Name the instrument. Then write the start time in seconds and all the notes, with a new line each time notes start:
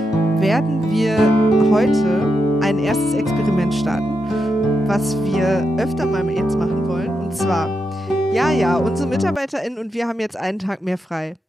steel-string acoustic guitar
Already playing: A2 A3 C#4 E4
0.13 E3
0.83 E4
1.16 D2 A3 D4 F4
1.51 G4
1.87 D4
2.21 D3
2.89 E4
3.25 D2 F4
3.94 F4
4.30 A3
4.63 D3
5.32 E2 G4
6.02 G4
6.37 D2
6.70 E2
7.06 F2
7.39 G2 G4
8.10 G4
8.42 E2
8.78 F2
9.13 G2